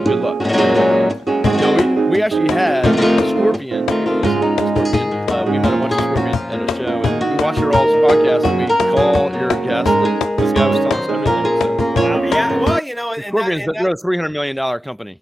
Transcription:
0.05 nylon-string guitar F#3 A#3 C#4 G#4, muted nylon-string guitar stroke
0.22 nylon-string guitar A#3 C#4 G#4
0.40 nylon-string guitar F#3 G#3 C#4 F#4, muted nylon-string guitar stroke
0.44 nylon-string guitar A#2 G#3 C#4 F#4
0.48 nylon-string guitar A#2 F#3 G#3 C#4 F#4
0.53 nylon-string guitar A#2 F#3 G#3 C#4 F#4
0.57 nylon-string guitar F#2 A#2 F#3 G#3 A#3 C#4 F#4 G#4
0.74 nylon-string guitar F#2 A#2 F#3 G#3 A#3 C#4 F#4 G#4
0.92 nylon-string guitar A#3 C#4 G#4
1.09 muted nylon-string guitar stroke
1.27 nylon-string guitar F#3 G#3 A#3 C#4 F#4 G#4
1.44 nylon-string guitar G#2 D#3 F#3 G#3 C4 D#4 F#4 G#4, cajon bass
1.48 nylon-string guitar G#3 C4 F#4
1.53 nylon-string guitar G#3 C4 F#4
1.58 nylon-string guitar G#3 C4 F#4 G#4
1.62 nylon-string guitar F#3 G#3 C4 D#4 F#4
1.79 nylon-string guitar F#3 C4 D#4 F#4 G#4, cajon slap
1.96 nylon-string guitar F#3 C4 D#4 G#4
2.14 muted nylon-string guitar stroke
2.31 nylon-string guitar F#3 C4 D#4 G#4
2.49 nylon-string guitar G#3 C4 F#4, cajon slap
2.67 nylon-string guitar C4 F#4
2.84 nylon-string guitar F2 C3 D#3 A3 C4 F4, cajon bass
2.92 nylon-string guitar C3 D#3 A3 C4 F4
2.97 nylon-string guitar C3 D#3 A3 C4 F4
3.01 nylon-string guitar F2 C3 D#3 A3 C4 F4
3.18 nylon-string guitar D#3 A3 C4 F4, cajon slap
3.36 nylon-string guitar D#3 A3 C4 F4, cajon slap
3.54 muted nylon-string guitar stroke
3.71 nylon-string guitar D#3 A3 C4 F4
3.88 nylon-string guitar D#3 A3 C4 F4, cajon slap
4.06 nylon-string guitar D#3 A3 C4 F4
4.23 nylon-string guitar G#2 C#3 G#3 C#4 D#4 F4 G#4, cajon bass, cajon slap
4.41 nylon-string guitar G#3 C#4 D#4 G#4
4.58 nylon-string guitar G#3 C#4 D#4 G#4, cajon slap
4.76 nylon-string guitar D#3 G#3 C#4 D#4 F4 G#4, cajon bass
4.85 nylon-string guitar G#4
4.93 nylon-string guitar G#4, muted nylon-string guitar stroke, cajon bass
5.11 nylon-string guitar G#2 G#3
5.28 nylon-string guitar F#2 F#4, cajon slap
5.46 nylon-string guitar G#2 G#3 C#4 D#4 G#4
5.63 nylon-string guitar A#2 F3 A#3 C#4 F4, cajon bass, cajon slap
5.81 nylon-string guitar A#3 C#4 F4, cajon slap
5.91 nylon-string guitar G#4
5.98 nylon-string guitar F3 A#3 C#4 F4, cajon slap
6.16 nylon-string guitar F3 A#3 C#4 F4 F#4, cajon bass
6.33 nylon-string guitar F4, muted nylon-string guitar stroke, cajon bass
6.52 nylon-string guitar F2 A#3
6.69 nylon-string guitar C#4, cajon slap
6.87 nylon-string guitar A#3 C#4 F4
7.04 nylon-string guitar D#3 A#3 D#4 F#4 G#4, cajon bass
7.21 nylon-string guitar A#3 D#4 F#4, cajon slap
7.39 nylon-string guitar D#3 A#3 D#4 F#4, cajon slap
7.57 nylon-string guitar A#3 D#4 F#4, cajon bass
7.73 nylon-string guitar A#4, muted nylon-string guitar stroke, cajon bass
7.93 nylon-string guitar A#2 D#4
8.09 nylon-string guitar A#3 D#4 F#4 G#4, cajon slap
8.27 nylon-string guitar A#3 D#4 F#4
8.43 nylon-string guitar F#2 C#3 F#3 A#3 C#4 F#4, cajon bass, cajon slap
8.62 nylon-string guitar F#3 A#3 C#4 F#4
8.69 nylon-string guitar A#4
8.80 nylon-string guitar F#3 A#3 C#4 F#4, cajon slap
8.97 nylon-string guitar F#3 A#3 C#4 F#4 G#4, cajon bass
9.13 nylon-string guitar F#4, muted nylon-string guitar stroke, cajon bass, cajon slap
9.33 nylon-string guitar C#3 A#3
9.50 nylon-string guitar F#3 A#3 C#4 F#4, cajon slap
9.68 nylon-string guitar F#3 A#3 C#4 F#4
9.85 nylon-string guitar G#2 C#3 G#3 C#4 D#4 G#4 A#4, cajon bass, cajon slap
10.03 nylon-string guitar G#3 C#4 D#4 G#4, cajon slap
10.21 muted nylon-string guitar stroke, cajon slap
10.38 nylon-string guitar G#3 C#4 D#4 F4 G#4, cajon bass
10.56 nylon-string guitar G#2 C#3 G#3 C#4 D#4 G#4 C#5, cajon bass, cajon slap
10.73 nylon-string guitar D#3 G#3 C#4 D#4 G#4
10.91 nylon-string guitar F#3 C5, muted nylon-string guitar stroke, cajon slap
11.08 nylon-string guitar G#3 C#4 D#4 G#4
11.26 nylon-string guitar A#2 F3 A#3 C#4 F4 A#4, cajon bass
11.44 nylon-string guitar A#3 C#4 F4 G#4
11.61 nylon-string guitar C#4, muted nylon-string guitar stroke, cajon slap
11.78 nylon-string guitar A#3 C#4 F4 A#4, cajon bass
11.96 nylon-string guitar A#2 F3 A#3 C#4 F4 C#5, cajon bass
12.14 nylon-string guitar F2 A#3 C#4 F4
12.31 nylon-string guitar C3 A#4, muted nylon-string guitar stroke, cajon slap
12.49 nylon-string guitar C#3 A#3 C#4 F4
12.66 nylon-string guitar D#3 F4, muted nylon-string guitar stroke, cajon bass, cajon slap

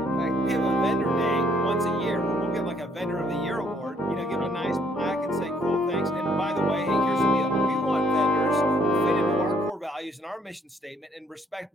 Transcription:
0.06 tuba C2, trombone D#3, french horn C4, flugelhorn G4, trumpet C5
1.03 tuba F2, trombone C3, french horn A#3, flugelhorn G#4, trumpet C5
1.68 french horn G#3
2.00 tuba A#1, trombone D#3, french horn G3, flugelhorn D#4, trumpet A#4
2.99 tuba A#1, trombone D3, french horn F3, flugelhorn F4, trumpet A#4
3.17 french horn D#3
3.31 french horn F3
3.50 french horn G3
3.65 french horn G#3
3.83 french horn C4
3.97 tuba G1, trombone D#3, french horn A#3, flugelhorn G4, trumpet A#4
4.30 tuba G1, trombone D#3, flugelhorn G4, trumpet A#4
4.63 tuba G1, trombone D#3, french horn C4, flugelhorn G4, trumpet A#4
4.95 tuba F1, trombone F3, french horn D4, flugelhorn G#4, trumpet A#4
5.28 tuba F1, trombone F3, french horn F4, flugelhorn G#4, trumpet A#4
5.45 french horn D#4
5.60 tuba F1, trombone F3, french horn F4, flugelhorn G#4, trumpet A#4
5.92 tuba G1, trombone D#3, french horn D#4, flugelhorn G4, trumpet A#4
6.24 tuba G1, trombone D#3, flugelhorn G4, trumpet A#4
6.55 tuba G1, trombone D#3, french horn D4, flugelhorn G4, trumpet A#4
6.87 tuba C2, trombone D#3, french horn C4, flugelhorn G#4, trumpet C5
7.18 tuba C2, trombone D#3, flugelhorn G#4, trumpet C5
7.50 tuba C2, trombone D#3, french horn C4, flugelhorn G#4, trumpet C5
7.82 tuba G#1, trombone D#3, french horn C4, flugelhorn G#4, trumpet C5
8.47 french horn D4
8.65 french horn C4
8.80 trombone F3, french horn A#3, flugelhorn G#4, trumpet C5
9.30 trumpet D5
9.46 french horn G#3

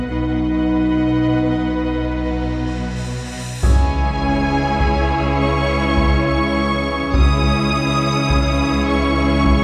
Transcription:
0.10 double bass section B1, cello section B2, french horn section D#4, viola section B4, violin section D#5 F#5, cymbal swell
3.62 cello section C#2, double bass section C#2, trombone section C#3 E3, french horn section G#3 C#4, viola section C#4 E4, pipe organ C#4 E4 G#4 C#5, violin section G#4 C#5 G#5, taiko, sub drop
4.80 taiko
5.39 violin section C#6
5.97 taiko
6.26 violin section C#6
7.13 cello section C#2, double bass section C#2, trombone section C#3 E3, french horn section G#3 C#4, pipe organ C#4 E4 G#4 C#5, viola section C#4 E4, violin section G#4 C#5 D#6, taiko
8.30 taiko
8.87 violin section C#6
9.45 taiko

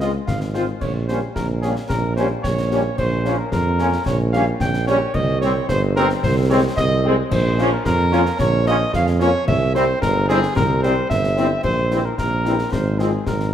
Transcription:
Already playing: tuba C#2
0.00 trombone section G#3, french horn section G#3 C4 F4, cornet D#5, snare
0.27 tuba G#1, cornet F5, concert bass drum, snare
0.41 snare
0.54 french horn section G#3 C4 F4, trombone section G#3 F4, cornet C5, snare
0.81 tuba A#1, cornet C#5, concert bass drum, crash
1.07 trombone section G3 C#4, french horn section A#3 C#4 G4, cornet C5, snare
1.35 tuba A#1, cornet A#4, concert bass drum, snare
1.61 trombone section G3 C#4, french horn section A#3 C#4 G4, cornet G#4, snare
1.76 snare
1.89 tuba A#1, cornet A#4, concert bass drum, snare
2.15 trombone section G3 C#4, french horn section A#3 C#4 G4, cornet C5, snare
2.42 tuba A#1, cornet C#5, concert bass drum, snare
2.58 snare
2.71 trombone section G3 C#4, french horn section A#3 C#4 G4, snare
2.97 tuba A#1, cornet C5, concert bass drum, crash
3.25 trombone section F3 C#4, french horn section A#3 C#4 F4, snare
3.38 cornet A#4
3.52 tuba F2, cornet A#4, concert bass drum, snare
3.79 trombone section F3 C#4, french horn section A#3 C#4 F4, snare
3.93 snare
4.05 tuba A#1, cornet C#5, concert bass drum, snare
4.33 french horn section G3 C#4 G4, trombone section G3 C#4, cornet F5, snare
4.60 tuba A#1, cornet G5, concert bass drum, snare
4.74 snare
4.87 french horn section G3 C#4 G4, trombone section G3 C#4, cornet C#5, snare
5.14 tuba C2, cornet D#5, concert bass drum, crash
5.41 trombone section G3 C4, french horn section G3 C4 G4, cornet C#5, snare
5.69 tuba G1, cornet C5, concert bass drum, snare
5.96 trombone section G3 C4, french horn section G3 C4 G4, cornet A#4, snare
6.10 snare
6.22 tuba C2, cornet C5, concert bass drum, snare
6.50 trombone section G#3 C4, french horn section G#3 C4 G#4, cornet C#5
6.77 tuba C2, cornet D#5, concert bass drum, snare
7.04 french horn section G#3 C4 G#4, trombone section G#3 C4
7.31 tuba A#1, cornet C5, concert bass drum, crash
7.58 trombone section F3 C#4, french horn section A#3 C#4 F4, snare
7.73 cornet A#4
7.85 tuba F2, cornet A#4, concert bass drum, snare
8.12 trombone section F3 C#4, french horn section A#3 C#4 F4, snare
8.26 snare
8.39 tuba A#1, cornet C#5, concert bass drum, snare
8.66 trombone section F3 C#4, french horn section A#3 C#4 F4, cornet D#5, snare
8.93 tuba F2, cornet F5, concert bass drum, snare
9.07 snare
9.20 trombone section F3 C#4, french horn section A#3 C#4 F4, cornet C#5, snare
9.47 tuba C2, cornet E5, concert bass drum, crash
9.74 french horn section G3 C4 E4, trombone section G3 C4, cornet C5, snare
10.02 tuba G1, cornet A#4, concert bass drum, snare
10.29 french horn section G3 C4 E4, trombone section G3 C4, cornet G#4, snare
10.43 snare
10.56 tuba C2, cornet A#4, concert bass drum, snare
10.82 french horn section G3 C4 E4, trombone section G3 C4, cornet C5, snare
11.10 tuba G1, cornet E5, concert bass drum, snare
11.24 snare
11.37 french horn section G3 C4 E4, trombone section G3 C4, snare
11.64 tuba A#1, cornet C5, concert bass drum, crash
11.91 trombone section E3 C4, french horn section G3 C4 E4, snare
12.05 cornet A#4
12.18 tuba A#1, cornet A#4, concert bass drum, snare
12.45 trombone section E3 C4, french horn section G3 C4 E4, snare
12.59 snare
12.72 tuba G#1, cornet C5, concert bass drum, snare
12.99 trombone section F3 C4, french horn section G#3 C4 F4, cornet G#4, snare
13.27 tuba G#1, cornet A#4, concert bass drum, snare
13.40 snare

